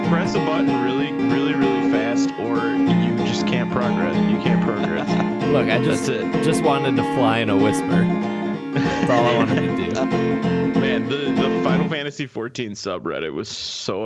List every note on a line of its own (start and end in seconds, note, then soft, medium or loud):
0.03 0.24 A#2 medium
0.03 0.25 F3 loud
0.03 0.25 G#3 loud
0.03 0.25 D4 loud
0.03 0.23 F4 loud
0.24 0.35 G#3 soft
0.24 0.36 D4 soft
0.24 0.36 F4 medium
0.35 0.56 D#3 loud
0.35 0.56 A#3 medium
0.35 0.56 C#4 loud
0.35 0.54 G4 medium
0.55 0.66 A#3 medium
0.55 0.67 C#4 soft
0.55 0.67 G4 medium
0.67 0.88 D#3 medium
0.67 0.88 A#3 medium
0.67 0.88 C#4 loud
0.67 0.85 G4 loud
0.87 0.98 A#3 soft
0.87 0.99 C#4 medium
0.87 0.98 G4 medium
0.98 1.19 D#3 medium
0.98 1.19 A#3 medium
0.98 1.19 C#4 medium
0.98 1.18 G4 medium
1.19 1.29 A#3 soft
1.19 1.29 C#4 soft
1.19 1.30 G4 medium
1.29 1.50 D#3 medium
1.29 1.51 A#3 loud
1.29 1.51 C#4 medium
1.29 1.48 G4 loud
1.50 1.60 A#3 soft
1.50 1.61 C#4 medium
1.50 1.61 G4 medium
1.61 1.82 D#3 medium
1.61 1.82 A#3 loud
1.61 1.82 C#4 loud
1.61 1.80 G4 medium
1.81 1.92 A#3 soft
1.81 1.93 C#4 medium
1.81 1.93 G4 medium
1.93 2.13 D#3 medium
1.93 2.14 A#3 medium
1.93 2.12 C#4 medium
1.93 2.10 G4 loud
2.12 2.23 A#3 soft
2.12 2.25 C#4 medium
2.12 2.24 G4 medium
2.23 2.44 D#3 medium
2.23 2.45 A#3 medium
2.23 2.44 C#4 medium
2.23 2.43 G4 medium
2.44 2.55 A#3 medium
2.44 2.56 C#4 medium
2.44 2.56 G4 medium
2.55 2.76 D#3 medium
2.55 2.77 A#3 medium
2.55 2.76 C#4 medium
2.55 2.74 G4 medium
2.75 2.87 A#3 soft
2.75 2.88 C#4 medium
2.75 2.87 G4 medium
2.86 3.07 A#2 medium
2.86 3.08 F3 medium
2.86 3.08 G#3 medium
2.86 3.06 D4 loud
2.86 3.05 F4 loud
3.06 3.17 G#3 soft
3.06 3.18 D4 medium
3.06 3.18 F4 medium
3.17 3.39 A#2 medium
3.17 3.39 F3 medium
3.17 3.39 G#3 medium
3.17 3.38 D4 loud
3.17 3.36 F4 loud
3.38 3.49 G#3 medium
3.38 3.50 D4 medium
3.38 3.50 F4 medium
3.49 3.70 F3 soft
3.49 3.71 G#3 medium
3.49 3.70 D4 medium
3.49 3.69 F4 medium
3.70 3.82 G#3 medium
3.70 3.82 D4 medium
3.70 3.82 F4 medium
3.81 4.02 A#2 loud
3.81 4.02 F3 medium
3.81 4.02 G#3 medium
3.81 4.01 D4 medium
3.81 4.00 F4 loud
4.01 4.13 G#3 soft
4.01 4.14 D4 medium
4.01 4.13 F4 medium
4.13 4.34 A#2 medium
4.13 4.34 F3 medium
4.13 4.34 G#3 medium
4.13 4.33 D4 loud
4.13 4.31 F4 loud
4.32 4.44 G#3 soft
4.32 4.44 D4 medium
4.32 4.44 F4 medium
4.44 4.65 A#2 medium
4.44 4.66 F3 medium
4.44 4.66 G#3 medium
4.44 4.65 D4 loud
4.44 4.64 F4 medium
4.65 4.76 G#3 soft
4.65 4.76 D4 medium
4.65 4.76 F4 medium
4.76 4.97 F3 medium
4.76 4.97 G#3 medium
4.76 4.97 D4 medium
4.76 4.95 F4 medium
4.96 5.07 G#3 soft
4.96 5.07 D4 medium
4.96 5.08 F4 medium
5.07 5.28 A#2 medium
5.07 5.28 F3 medium
5.07 5.28 G#3 medium
5.07 5.29 D4 medium
5.07 5.27 F4 medium
5.28 5.41 G#3 soft
5.28 5.40 D4 medium
5.28 5.40 F4 medium
5.39 5.60 F2 medium
5.39 5.60 C3 medium
5.39 5.60 D#3 medium
5.39 5.61 A3 medium
5.39 5.59 C4 loud
5.39 5.58 F4 loud
5.59 5.70 D#3 soft
5.59 5.70 A3 soft
5.59 5.71 C4 medium
5.59 5.71 F4 medium
5.70 5.91 F2 medium
5.70 5.91 C3 loud
5.70 5.91 D#3 medium
5.70 5.91 A3 medium
5.70 5.90 C4 medium
5.70 5.89 F4 medium
5.90 6.00 D#3 soft
5.90 6.01 A3 medium
5.90 6.02 C4 medium
5.90 6.02 F4 medium
6.01 6.22 D#3 soft
6.01 6.23 A3 medium
6.01 6.22 C4 medium
6.01 6.20 F4 medium
6.21 6.32 D#3 soft
6.21 6.32 A3 medium
6.21 6.32 C4 medium
6.21 6.32 F4 medium
6.32 6.53 F2 medium
6.32 6.54 C3 medium
6.32 6.54 D#3 loud
6.32 6.53 A3 medium
6.32 6.52 C4 medium
6.32 6.51 F4 loud
6.52 6.63 D#3 soft
6.52 6.64 A3 medium
6.52 6.65 C4 medium
6.52 6.64 F4 medium
6.64 6.85 D#3 medium
6.64 6.85 A#3 medium
6.64 6.84 C#4 loud
6.64 6.83 G4 medium
6.84 6.95 A#3 soft
6.84 6.96 C#4 medium
6.84 6.96 G4 medium
6.96 7.17 D#3 medium
6.96 7.17 A#3 medium
6.96 7.17 C#4 medium
6.96 7.15 G4 loud
7.16 7.27 A#3 soft
7.16 7.28 C#4 medium
7.16 7.28 G4 medium
7.27 7.48 D#3 medium
7.27 7.49 A#3 medium
7.27 7.48 C#4 medium
7.27 7.46 G4 medium
7.48 7.59 A#3 medium
7.48 7.59 C#4 medium
7.48 7.59 G4 medium
7.59 7.80 D#3 medium
7.59 7.80 A#3 medium
7.59 7.79 C#4 loud
7.59 7.77 G4 loud
7.78 7.91 A#3 soft
7.78 7.91 C#4 medium
7.78 7.90 G4 medium
7.90 8.11 A#2 medium
7.90 8.11 F3 medium
7.90 8.12 G#3 medium
7.90 8.10 D4 medium
7.90 8.08 F4 loud
8.10 8.22 G#3 medium
8.10 8.22 D4 soft
8.10 8.22 F4 medium
8.21 8.42 A#2 medium
8.21 8.43 F3 medium
8.21 8.43 G#3 medium
8.21 8.43 D4 medium
8.21 8.41 F4 medium
8.42 8.53 G#3 medium
8.42 8.54 D4 medium
8.42 8.54 F4 medium
8.53 8.74 D#3 medium
8.53 8.74 A#3 medium
8.53 8.73 C#4 medium
8.53 8.71 G4 medium
8.73 8.84 A#3 medium
8.73 8.84 C#4 soft
8.73 8.85 G4 medium
8.84 9.05 D#3 medium
8.84 9.05 A#3 medium
8.84 9.05 C#4 loud
8.84 9.04 G4 loud
9.05 9.17 A#3 soft
9.05 9.17 C#4 medium
9.05 9.16 G4 medium
9.16 9.37 F2 medium
9.16 9.37 C3 medium
9.16 9.37 D#3 loud
9.16 9.37 A3 medium
9.16 9.37 C4 loud
9.16 9.35 F4 loud
9.36 9.48 D#3 soft
9.36 9.48 A3 soft
9.36 9.49 C4 medium
9.36 9.48 F4 medium
9.48 9.68 F2 medium
9.48 9.69 C3 medium
9.48 9.69 D#3 medium
9.48 9.69 A3 medium
9.48 9.69 C4 medium
9.48 9.67 F4 loud
9.69 9.78 D#3 soft
9.69 9.80 A3 medium
9.69 9.80 C4 medium
9.69 9.80 F4 medium
9.79 10.00 D#3 medium
9.79 10.01 A3 medium
9.79 9.99 C4 medium
9.79 9.98 F4 medium
9.99 10.10 D#3 soft
9.99 10.11 A3 medium
9.99 10.11 C4 medium
9.99 10.11 F4 medium
10.11 10.31 F2 medium
10.11 10.31 C3 medium
10.11 10.32 D#3 medium
10.11 10.31 A3 medium
10.11 10.30 C4 loud
10.11 10.29 F4 loud
10.31 10.42 D#3 soft
10.31 10.42 A3 soft
10.31 10.43 C4 medium
10.31 10.42 F4 medium
10.42 10.63 F2 medium
10.42 10.63 C3 medium
10.42 10.63 D#3 medium
10.42 10.63 A3 loud
10.42 10.62 C4 loud
10.42 10.61 F4 loud
10.62 10.73 D#3 soft
10.62 10.74 A3 soft
10.62 10.74 C4 medium
10.62 10.73 F4 medium
10.74 10.94 F2 medium
10.74 10.94 C3 medium
10.74 10.94 D#3 medium
10.74 10.94 A3 medium
10.74 10.93 C4 loud
10.74 10.92 F4 medium
10.93 11.03 D#3 soft
10.93 11.04 A3 medium
10.93 11.05 C4 medium
10.93 11.05 F4 medium
11.04 11.25 D#3 medium
11.04 11.25 A3 medium
11.04 11.25 C4 medium
11.04 11.24 F4 medium
11.25 11.35 D#3 soft
11.25 11.36 A3 medium
11.25 11.36 C4 medium
11.25 11.36 F4 medium
11.35 11.56 F2 medium
11.35 11.57 C3 medium
11.35 11.57 D#3 medium
11.35 11.56 A3 medium
11.35 11.55 C4 loud
11.35 11.54 F4 medium
11.55 11.67 D#3 soft
11.55 11.68 A3 medium
11.55 11.67 C4 medium
11.55 11.67 F4 medium
11.66 11.83 A#2 medium
11.66 11.84 D3 medium
11.66 11.84 F3 medium
11.66 11.84 G#3 medium
11.66 11.84 C4 medium
11.66 11.85 F4 loud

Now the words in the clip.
press a button really, really, really fast, or you just can't progress. You can't progress. Look, I just That's it. just wanted to fly in a whisper. That's all I wanted to do. Man, the the Final Fantasy 14 subreddit was so